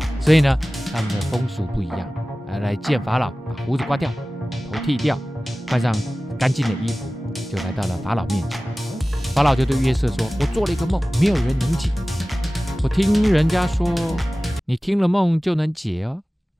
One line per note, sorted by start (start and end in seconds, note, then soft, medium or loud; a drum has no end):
0.00 1.41 C#3 medium
0.00 1.41 F3 medium
0.00 1.41 A#3 medium
0.00 0.17 A#3 loud
0.00 9.00 C#4 medium
0.00 1.41 D#4 medium
0.00 9.01 A#4 medium
0.00 9.01 F5 medium
0.00 9.01 A#5 medium
0.00 kick loud
0.00 clap loud
0.00 tambourine medium
0.15 0.68 A#1 medium
0.15 0.22 A#2 medium
0.27 0.33 A#2 loud
0.27 cross-stick medium
0.27 open hi-hat loud
0.27 tambourine medium
0.27 low conga medium
0.39 0.45 C#3 medium
0.39 closed hi-hat medium
0.50 kick loud
0.50 tambourine medium
0.62 0.69 A#2 medium
0.62 snare medium
0.62 clap soft
0.62 closed hi-hat soft
0.62 low conga medium
0.74 0.81 A#2 medium
0.74 snare soft
0.74 open hi-hat loud
0.74 open hi-hat medium
0.86 snare medium
0.86 closed hi-hat medium
0.86 low conga medium
0.97 1.02 A#2 loud
0.97 snare loud
0.97 clap loud
0.97 tambourine medium
1.10 1.19 A#2 medium
1.10 snare medium
1.10 closed hi-hat medium
1.10 high tom medium
1.21 1.29 F2 loud
1.21 1.31 C#3 loud
1.21 snare loud
1.21 open hi-hat loud
1.21 mid tom medium
1.21 tambourine medium
1.33 1.40 A#3 loud
1.33 snare loud
1.33 snare soft
1.33 closed hi-hat medium
1.33 mid tom medium
1.33 tambourine medium
1.45 8.97 C#3 medium
1.45 8.97 F3 medium
1.45 8.97 A#3 medium
1.45 5.19 F4 medium
1.57 1.63 A#2 medium
1.68 1.75 A#2 medium
1.68 open hi-hat loud
1.92 2.06 A#3 loud
1.92 clap loud
2.04 2.11 A#2 medium
2.16 2.22 A#2 loud
2.16 open hi-hat loud
2.28 2.34 C#3 medium
2.52 2.58 A#2 medium
2.63 2.70 A#2 medium
2.63 open hi-hat loud
2.86 3.00 A#3 medium
2.86 clap loud
2.99 3.05 A#2 medium
3.10 3.17 A#2 loud
3.10 open hi-hat medium
3.22 3.29 C#3 medium
3.46 3.52 A#2 medium
3.57 3.64 A#2 medium
3.57 open hi-hat loud
3.81 3.95 A#3 loud
3.81 clap loud
3.93 3.99 A#2 medium
4.05 4.11 A#2 loud
4.05 open hi-hat loud
4.17 4.23 C#3 medium
4.41 4.47 A#2 medium
4.52 4.59 A#2 medium
4.52 open hi-hat loud
4.75 4.89 A#3 loud
4.75 clap loud
4.88 4.94 A#2 medium
4.99 5.06 A#2 loud
4.99 open hi-hat loud
5.12 5.18 C#3 medium
5.22 8.97 D#4 medium
5.35 5.41 A#2 medium
5.46 5.53 A#2 medium
5.46 open hi-hat loud
5.69 5.84 A#3 loud
5.69 clap loud
5.82 5.89 A#2 medium
5.94 6.00 A#2 loud
5.94 open hi-hat loud
6.06 6.12 C#3 medium
6.30 6.36 A#2 medium
6.41 6.48 A#2 medium
6.41 open hi-hat loud
6.64 6.78 A#3 loud
6.64 clap loud
6.77 6.83 A#2 medium
6.88 6.95 A#2 loud
6.88 open hi-hat loud
7.00 7.07 C#3 medium
7.24 7.30 A#2 medium
7.35 7.42 A#2 medium
7.35 open hi-hat loud
7.58 7.73 A#3 loud
7.58 clap loud
7.71 7.77 A#2 medium
7.82 7.89 A#2 loud
7.82 open hi-hat loud
7.95 8.01 C#3 medium
8.18 8.25 A#2 medium
8.30 8.37 C#4 medium
8.30 open hi-hat loud
8.42 8.51 A#2 medium
8.53 8.60 A#2 medium
8.53 clap loud
8.66 8.72 A#2 medium
8.77 8.91 A#2 medium
8.77 open hi-hat loud
8.89 8.99 A#3 medium
9.01 9.16 A#1 loud
9.01 14.59 C#3 medium
9.01 14.59 F3 medium
9.01 14.59 A#3 medium
9.01 14.59 C#4 medium
9.01 12.77 F4 medium
9.01 kick loud
9.01 tambourine medium
9.01 crash loud
9.13 9.19 A#2 medium
9.13 cross-stick medium
9.20 14.59 F5 medium
9.24 9.32 F2 medium
9.24 9.31 A#2 medium
9.24 open hi-hat loud
9.24 tambourine medium
9.37 9.52 A#1 medium
9.37 snare medium
9.37 closed hi-hat medium
9.37 closed hi-hat soft
9.41 14.59 A#4 medium
9.47 9.62 A#3 loud
9.47 kick loud
9.47 snare loud
9.47 clap loud
9.47 tambourine medium
9.60 10.12 A#1 medium
9.60 9.67 A#2 medium
9.60 closed hi-hat medium
9.72 9.78 A#2 loud
9.72 cross-stick medium
9.72 open hi-hat medium
9.72 tambourine medium
9.84 9.90 C#3 medium
9.84 closed hi-hat medium
9.95 kick loud
9.95 tambourine medium
10.05 10.14 A#2 medium
10.05 14.59 A#5 medium
10.05 closed hi-hat medium
10.05 low conga medium
10.19 10.26 A#2 medium
10.19 cross-stick medium
10.19 snare medium
10.19 open hi-hat loud
10.19 tambourine medium
10.31 10.60 A#1 medium
10.31 closed hi-hat medium
10.31 low conga medium
10.42 10.56 A#3 loud
10.42 kick loud
10.42 snare loud
10.42 clap loud
10.42 tambourine medium
10.55 10.61 A#2 medium
10.55 closed hi-hat soft
10.66 10.82 C#2 loud
10.66 10.73 A#2 loud
10.66 snare medium
10.66 open hi-hat medium
10.66 tambourine medium
10.78 10.85 C#3 medium
10.78 closed hi-hat medium
10.90 11.05 A#1 loud
10.90 kick loud
10.90 tambourine medium
11.02 11.08 A#2 medium
11.02 cross-stick medium
11.02 closed hi-hat soft
11.13 11.21 F2 medium
11.13 11.20 A#2 medium
11.13 open hi-hat loud
11.13 tambourine medium
11.26 11.41 A#1 medium
11.26 snare soft
11.26 snare medium
11.26 closed hi-hat medium
11.26 low conga medium
11.37 11.51 A#3 loud
11.37 kick loud
11.37 snare loud
11.37 clap loud
11.37 tambourine medium
11.49 12.02 A#1 medium
11.49 11.55 A#2 medium
11.49 closed hi-hat medium
11.60 11.67 A#2 loud
11.60 snare soft
11.60 open hi-hat loud
11.60 tambourine medium
11.60 low conga loud
11.73 11.79 C#3 medium
11.73 closed hi-hat medium
11.84 kick loud
11.84 snare soft
11.84 tambourine medium
11.96 12.03 A#2 medium
11.96 closed hi-hat medium
11.96 low conga medium
12.08 12.24 F2 loud
12.08 12.15 A#2 medium
12.08 snare soft
12.08 open hi-hat loud
12.08 open hi-hat medium
12.20 snare medium
12.20 closed hi-hat medium
12.20 low conga loud
12.31 12.47 A#1 loud
12.31 12.45 A#3 loud
12.31 kick loud
12.31 snare loud
12.31 clap loud
12.31 tambourine medium
12.44 12.50 A#2 medium
12.44 snare medium
12.44 closed hi-hat soft
12.55 12.71 A#1 loud
12.55 12.62 A#2 loud
12.55 snare medium
12.55 open hi-hat loud
12.55 tambourine medium
12.67 12.74 C#3 medium
12.67 snare soft
12.67 closed hi-hat medium
12.79 12.94 A#1 loud
12.79 14.59 C#4 medium
12.79 kick loud
12.79 tambourine medium
12.91 12.97 A#2 medium
12.91 cross-stick medium
13.02 13.10 F2 medium
13.02 13.09 A#2 medium
13.02 open hi-hat loud
13.02 tambourine medium
13.15 13.30 A#1 medium
13.15 snare medium
13.15 closed hi-hat medium
13.15 closed hi-hat soft
13.25 13.40 A#3 loud
13.25 kick loud
13.25 snare loud
13.25 clap loud
13.25 tambourine medium
13.38 13.91 A#1 medium
13.38 13.45 A#2 medium
13.38 closed hi-hat medium
13.50 13.56 A#2 loud
13.50 cross-stick medium
13.50 open hi-hat loud
13.50 tambourine medium
13.62 13.68 C#3 medium
13.62 closed hi-hat medium
13.73 kick loud
13.73 tambourine medium
13.86 13.92 A#2 medium
13.86 closed hi-hat medium
13.86 low conga medium
13.97 14.04 A#2 medium
13.97 cross-stick medium
13.97 snare medium
13.97 open hi-hat loud
13.97 tambourine medium
14.09 14.38 A#1 medium
14.09 closed hi-hat medium
14.09 low conga loud
14.20 14.34 A#3 loud
14.20 kick loud
14.20 snare loud
14.20 clap loud
14.20 tambourine medium
14.33 14.39 A#2 medium
14.33 closed hi-hat soft
14.44 14.59 C#2 loud
14.44 14.51 A#2 loud
14.44 snare medium
14.44 open hi-hat loud
14.44 tambourine medium
14.56 closed hi-hat medium